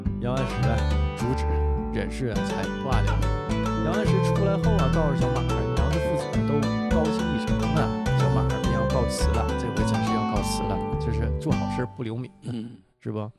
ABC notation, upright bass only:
X:1
M:2/4
L:1/8
Q:1/4=105
K:G
V:1 name="Upright bass" clef=bass
G,,,2 D,,2 | D,,2 A,,,2 | G,,,2 _A,,,2 | A,,,2 B,,,2 |
E,,,2 B,,,2 | D,,2 A,,,2 | D,,2 A,,,2 | C,,2 ^C,,2 |
D,,2 A,,,2 | G,,,2 D,,2 | G,,, z3 |]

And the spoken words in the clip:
杨万石啊，阻止忍氏啊，才罢了。杨万石出来后啊，告诉小马儿，杨氏父子啊都高兴异常啊，小马儿便要告辞了。这回真是要告辞了嗯，就是做好事不留名，嗯，是不？